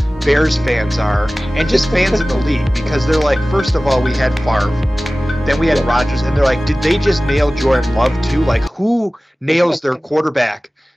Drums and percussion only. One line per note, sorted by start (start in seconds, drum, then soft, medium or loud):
0.21 shaker medium
0.36 claves soft
0.45 shaker medium
0.68 finger snap loud
0.91 shaker medium
1.14 kick loud
1.28 shaker medium
1.37 finger snap loud
1.37 shaker medium
1.60 claves medium
1.83 shaker medium
2.06 shaker medium
2.21 claves medium
2.29 shaker medium
2.67 kick loud
2.75 shaker medium
3.13 shaker medium
3.21 finger snap loud
3.21 shaker medium
3.36 claves medium
3.59 claves soft
3.68 kick loud
3.68 shaker medium
3.91 shaker medium
4.05 claves soft
4.14 shaker medium
4.37 finger snap loud
4.60 shaker medium
4.83 kick loud
4.98 shaker medium
5.06 finger snap loud
5.06 shaker medium
5.29 claves soft
5.52 shaker medium
5.76 shaker medium
5.90 claves soft
5.99 shaker medium
6.36 kick loud
6.45 shaker soft
6.68 kick medium
6.82 shaker medium
6.91 finger snap loud
6.91 shaker medium
7.06 claves soft
7.29 claves soft
7.37 kick loud
7.37 shaker soft
7.60 shaker soft
7.75 claves soft
7.83 shaker soft
8.06 finger snap loud
8.29 shaker medium
8.52 kick loud